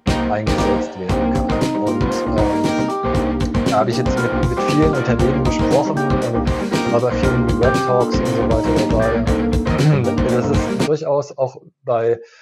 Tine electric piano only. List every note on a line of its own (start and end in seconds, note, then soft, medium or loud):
0.07 0.25 A#3 medium
0.07 0.26 D#4 medium
0.07 0.26 G4 medium
0.46 0.57 A#3 loud
0.46 0.57 D#4 loud
0.46 0.57 G4 loud
0.58 0.76 A#3 medium
0.58 0.77 D#4 loud
0.58 0.77 G4 medium
1.10 1.45 A#3 medium
1.10 1.45 D4 medium
1.10 1.45 D#4 medium
1.10 1.45 G4 medium
1.75 1.81 D#4 soft
1.75 1.81 A4 soft
1.86 2.02 A#3 medium
1.86 2.02 D4 medium
1.86 2.02 D#4 medium
1.86 2.02 G4 medium
2.12 2.19 D#4 soft
2.12 2.20 G4 soft
2.26 2.32 A#3 medium
2.26 2.32 D4 medium
2.26 2.33 D#4 medium
2.26 2.33 G4 loud
2.37 2.44 D#4 soft
2.37 2.45 G4 soft
2.62 2.84 A#3 medium
2.62 2.84 D4 medium
2.62 2.84 D#4 medium
2.62 2.85 G4 medium
3.03 3.09 D#4 soft
3.03 3.09 G4 soft
3.14 3.49 A#3 medium
3.14 3.50 D4 medium
3.14 3.50 D#4 medium
3.14 3.50 G4 loud
3.81 3.86 D#4 soft
3.81 3.86 F4 soft
3.91 4.06 A#3 medium
3.91 4.07 D4 medium
3.91 4.07 D#4 medium
3.91 4.07 G4 loud
4.17 4.24 D#4 soft
4.17 4.25 G4 soft
4.31 4.37 A#3 loud
4.31 4.38 D4 medium
4.31 4.38 D#4 medium
4.31 4.38 G4 loud
4.43 4.50 D#4 soft
4.43 4.50 G4 soft
4.67 4.89 A#3 medium
4.67 4.89 D4 medium
4.67 4.89 D#4 medium
4.67 4.89 G4 medium
5.08 5.14 D#4 soft
5.08 5.14 F4 soft
5.19 5.54 A#3 loud
5.19 5.54 D4 medium
5.19 5.54 D#4 medium
5.19 5.54 G4 loud
5.84 5.90 D#4 soft
5.84 5.90 G4 soft
5.95 6.10 A#3 medium
5.95 6.10 D4 medium
5.95 6.11 D#4 medium
5.95 6.11 G4 medium
6.33 6.41 A#3 loud
6.33 6.41 D4 loud
6.33 6.41 D#4 medium
6.33 6.41 G4 loud
6.46 6.53 D#4 soft
6.46 6.54 G4 soft
6.71 6.93 A#3 medium
6.71 6.93 D4 medium
6.71 6.93 D#4 medium
6.71 6.93 F4 medium
7.11 7.17 D#4 soft
7.11 7.17 G4 soft
7.22 7.57 A#3 medium
7.22 7.58 D4 medium
7.22 7.58 D#4 medium
7.22 7.58 G4 loud
7.88 7.94 D#4 soft
7.88 7.94 G4 soft
8.00 8.15 A#3 medium
8.00 8.15 D4 medium
8.00 8.15 D#4 medium
8.00 8.15 A4 medium
8.25 8.32 D#4 soft
8.25 8.33 G4 soft
8.39 8.45 A#3 medium
8.39 8.46 D4 medium
8.39 8.46 D#4 medium
8.39 8.46 G4 loud
8.76 8.97 A#3 medium
8.76 8.97 D4 medium
8.76 8.98 D#4 medium
8.76 8.98 G4 medium
9.16 9.22 D#4 soft
9.16 9.22 A4 soft
9.27 9.62 A#3 loud
9.27 9.62 D4 medium
9.27 9.62 D#4 medium
9.27 9.63 A4 loud
9.92 9.98 D#4 soft
9.92 9.99 G4 soft
10.04 10.19 A#3 loud
10.04 10.19 D4 medium
10.04 10.19 D#4 medium
10.04 10.19 G4 loud
10.29 10.36 D#4 soft
10.29 10.37 A#4 soft
10.42 10.49 A#3 loud
10.42 10.49 D4 loud
10.42 10.49 D#4 loud
10.42 10.49 A4 loud
10.54 10.61 D#4 soft
10.54 10.62 G4 soft
10.80 10.89 A#3 medium
10.80 10.89 D4 medium
10.80 10.89 D#4 medium
10.80 10.89 A#4 medium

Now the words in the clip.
eingesetzt werden kann. Und ähm, da habe ich jetzt mit, mit vielen Unternehmen gesprochen und war bei vielen Web-Talks und so weiter dabei. Und das ist durchaus auch bei,